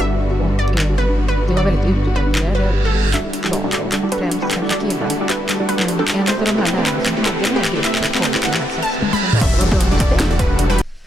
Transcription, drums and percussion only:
0.79 clap medium
2.35 clap medium
3.14 clap soft
3.14 closed hi-hat medium
3.33 closed hi-hat medium
3.44 clap soft
3.53 closed hi-hat medium
3.73 clap soft
3.73 closed hi-hat medium
3.92 clap medium
3.92 closed hi-hat medium
4.12 closed hi-hat medium
4.31 closed hi-hat medium
4.51 clap medium
4.51 closed hi-hat medium
4.71 clap medium
4.71 closed hi-hat medium
4.90 closed hi-hat medium
5.10 closed hi-hat medium
5.30 clap medium
5.30 closed hi-hat medium
5.49 clap medium
5.49 closed hi-hat medium
5.69 closed hi-hat medium
5.80 clap medium
5.88 closed hi-hat medium
6.08 clap medium
6.08 closed hi-hat medium
6.28 clap medium
6.28 closed hi-hat medium
6.47 clap medium
6.47 closed hi-hat medium
6.67 clap medium
6.67 closed hi-hat medium
6.86 clap medium
6.86 closed hi-hat medium
7.06 clap medium
7.06 closed hi-hat medium
7.26 clap medium
7.26 closed hi-hat medium
7.45 clap medium
7.45 closed hi-hat medium
7.65 clap medium
7.65 closed hi-hat medium
7.84 clap medium
7.84 closed hi-hat medium
7.95 clap medium
8.04 clap medium
8.04 closed hi-hat medium
8.15 clap medium
8.24 clap medium
8.24 closed hi-hat medium
8.35 clap medium
8.43 clap loud
8.43 closed hi-hat medium
8.54 clap medium
9.02 high tom medium
9.13 high tom medium
9.33 mid tom medium
9.41 kick loud
9.41 closed hi-hat medium
9.41 crash loud
9.61 closed hi-hat medium
9.72 kick loud
9.81 closed hi-hat medium
10.00 kick loud
10.00 closed hi-hat medium
10.20 snare loud
10.20 closed hi-hat medium
10.39 kick medium
10.39 closed hi-hat medium
10.59 closed hi-hat medium
10.78 closed hi-hat medium

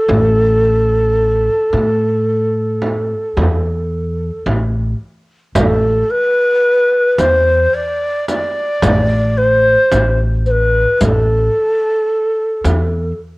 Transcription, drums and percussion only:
0.08 frame drum medium
1.73 frame drum medium
2.82 frame drum medium
3.37 frame drum medium
4.47 frame drum medium
5.55 riq medium
5.55 frame drum medium
7.18 riq soft
7.18 frame drum medium
8.28 riq soft
8.28 frame drum medium
8.82 riq medium
8.82 frame drum medium
9.92 riq soft
9.92 frame drum medium
10.46 riq soft
11.01 riq medium
11.01 frame drum medium
12.64 riq soft
12.64 frame drum medium

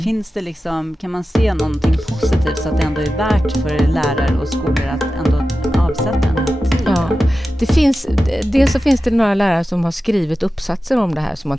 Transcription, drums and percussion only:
1.35 kick loud
1.35 low bongo soft
1.59 closed hi-hat medium
1.59 mid tom medium
1.59 low bongo medium
1.74 closed hi-hat soft
1.84 kick loud
1.98 low bongo soft
2.08 closed hi-hat medium
2.08 mid tom medium
2.23 low bongo medium
2.33 kick loud
2.47 cross-stick medium
2.57 closed hi-hat medium
2.57 low bongo soft
2.81 finger snap loud
2.81 kick loud
2.81 low bongo medium
2.96 cross-stick medium
3.06 closed hi-hat medium
3.06 mid tom medium
3.20 low bongo soft
3.30 kick loud
3.45 low bongo medium
3.55 closed hi-hat medium
3.55 mid tom medium
3.69 closed hi-hat soft
3.79 kick loud
3.79 low bongo soft
4.03 closed hi-hat medium
4.03 mid tom medium
4.03 low bongo medium
4.18 cross-stick medium
4.28 kick loud
4.42 low bongo soft
4.52 closed hi-hat medium
4.67 mid tom medium
4.67 low bongo medium
4.77 finger snap loud
4.77 kick loud
5.01 cross-stick medium
5.01 closed hi-hat medium
5.01 low bongo soft
5.25 kick loud
5.25 low bongo medium
5.50 closed hi-hat medium
5.50 mid tom medium
5.64 closed hi-hat soft
5.64 low bongo soft
5.74 kick loud
5.89 low bongo medium
5.98 closed hi-hat medium
5.98 mid tom medium
6.23 kick loud
6.23 low bongo soft
6.37 cross-stick medium
6.47 closed hi-hat medium
6.47 low bongo medium
6.72 finger snap loud
6.72 kick loud
6.86 cross-stick medium
6.86 low bongo soft
6.96 closed hi-hat loud
6.96 mid tom medium
7.11 low bongo medium
7.20 kick loud
7.45 closed hi-hat loud
7.59 closed hi-hat soft
7.69 kick loud
7.94 closed hi-hat medium
8.18 kick loud
8.42 closed hi-hat medium
8.67 finger snap loud
8.67 kick loud
8.91 closed hi-hat loud

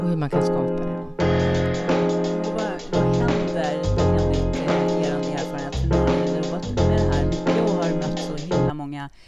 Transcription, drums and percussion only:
1.20 crash medium
1.39 closed hi-hat medium
1.54 closed hi-hat medium
1.74 closed hi-hat medium
1.90 snare loud
1.90 clap medium
2.09 closed hi-hat medium
2.24 closed hi-hat medium
2.44 closed hi-hat medium
2.59 closed hi-hat medium
2.79 closed hi-hat medium
2.93 closed hi-hat medium
3.14 closed hi-hat medium
3.29 snare loud
3.29 clap medium
3.48 closed hi-hat medium
3.64 closed hi-hat medium
3.83 closed hi-hat medium
3.98 closed hi-hat loud
4.19 closed hi-hat soft
4.34 closed hi-hat medium
4.53 snare soft
4.53 closed hi-hat medium
4.69 snare loud
4.69 clap medium
4.88 closed hi-hat medium
5.03 closed hi-hat medium
5.23 closed hi-hat medium
5.38 closed hi-hat medium
5.58 closed hi-hat medium
5.73 closed hi-hat medium
5.93 closed hi-hat medium
6.08 snare loud
6.08 clap medium
6.27 closed hi-hat medium
6.43 closed hi-hat medium
6.63 closed hi-hat medium
6.78 closed hi-hat loud
6.98 closed hi-hat soft
7.13 closed hi-hat medium
7.32 closed hi-hat medium
7.48 snare loud
7.48 clap medium
7.67 closed hi-hat medium
7.82 closed hi-hat medium
8.02 closed hi-hat medium
8.17 closed hi-hat medium
8.37 closed hi-hat medium
8.52 closed hi-hat medium

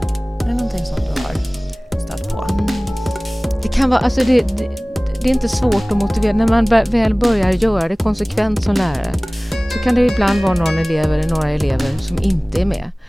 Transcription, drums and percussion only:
0.02 kick loud
0.02 closed hi-hat soft
0.09 closed hi-hat medium
0.15 closed hi-hat medium
0.40 kick loud
0.40 closed hi-hat medium
0.59 closed hi-hat medium
0.78 closed hi-hat medium
0.97 kick medium
1.16 finger snap loud
1.16 snare loud
1.16 closed hi-hat medium
1.35 kick medium
1.35 closed hi-hat soft
1.45 closed hi-hat medium
1.54 closed hi-hat medium
1.73 closed hi-hat medium
1.92 kick loud
1.92 closed hi-hat medium
2.11 closed hi-hat medium
2.18 closed hi-hat medium
2.24 closed hi-hat soft
2.30 closed hi-hat medium
2.49 kick medium
2.49 closed hi-hat medium
2.59 kick medium
2.68 finger snap loud
2.68 snare loud
2.68 closed hi-hat medium
2.87 closed hi-hat medium
2.97 closed hi-hat medium
3.06 kick loud
3.06 closed hi-hat medium
3.11 closed hi-hat medium
3.16 cross-stick medium
3.16 closed hi-hat medium
3.20 closed hi-hat medium
3.25 open hi-hat medium
3.44 kick loud
3.44 closed hi-hat medium
3.63 closed hi-hat medium
3.82 closed hi-hat medium
4.01 kick medium
4.20 finger snap loud
4.20 snare loud
4.20 closed hi-hat medium
4.39 kick medium
4.39 closed hi-hat soft
4.49 closed hi-hat medium
4.58 closed hi-hat medium
4.77 closed hi-hat medium
4.96 kick loud
4.96 closed hi-hat medium
5.15 closed hi-hat soft
5.21 closed hi-hat medium
5.28 closed hi-hat medium
5.34 closed hi-hat medium
5.53 kick medium
5.53 closed hi-hat medium
5.62 kick medium
5.72 finger snap loud
5.72 snare loud
5.72 closed hi-hat medium
5.91 closed hi-hat soft
6.00 closed hi-hat medium
6.10 kick loud
6.10 closed hi-hat soft
6.16 closed hi-hat medium
6.23 closed hi-hat medium
6.48 kick loud
6.48 closed hi-hat medium
6.67 closed hi-hat medium
6.86 closed hi-hat medium
7.05 kick medium
7.24 finger snap loud
7.24 snare loud
7.24 closed hi-hat medium
7.43 kick medium
7.43 closed hi-hat soft
7.52 closed hi-hat medium
7.62 closed hi-hat medium
7.81 closed hi-hat medium
8.00 kick loud
8.00 closed hi-hat medium
8.19 closed hi-hat medium
8.25 closed hi-hat medium
8.31 closed hi-hat soft
8.37 closed hi-hat medium
8.56 kick medium
8.56 closed hi-hat medium
8.66 kick medium
8.76 finger snap loud
8.76 snare loud
8.76 closed hi-hat medium
8.95 closed hi-hat medium
9.04 closed hi-hat medium
9.14 kick loud
9.14 closed hi-hat medium
9.19 closed hi-hat medium
9.23 cross-stick medium
9.23 closed hi-hat medium
9.28 closed hi-hat medium
9.33 open hi-hat medium
9.52 kick loud
9.52 closed hi-hat medium
9.70 closed hi-hat medium
9.89 closed hi-hat medium
10.09 kick medium
10.28 finger snap loud
10.28 snare loud
10.28 closed hi-hat medium
10.47 kick medium
10.47 closed hi-hat soft
10.56 closed hi-hat medium
10.66 closed hi-hat medium
10.85 closed hi-hat medium
11.04 kick loud
11.04 closed hi-hat medium
11.23 closed hi-hat soft
11.29 closed hi-hat medium
11.35 closed hi-hat medium
11.41 closed hi-hat medium
11.60 kick medium
11.60 closed hi-hat medium
11.70 kick medium
11.80 finger snap loud
11.80 snare loud
11.80 closed hi-hat medium
11.99 closed hi-hat soft
12.08 closed hi-hat medium
12.18 kick loud
12.18 closed hi-hat soft
12.24 closed hi-hat medium
12.30 closed hi-hat medium
12.55 kick loud
12.55 closed hi-hat medium
12.74 closed hi-hat medium

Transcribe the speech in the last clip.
Är det någonting som du har stött på? Mm. Det kan vara, alltså det, det, det, är inte svårt att motivera. När man väl börjar göra det konsekvent som lärare så kan det ibland vara någon elev eller några elever som inte är med.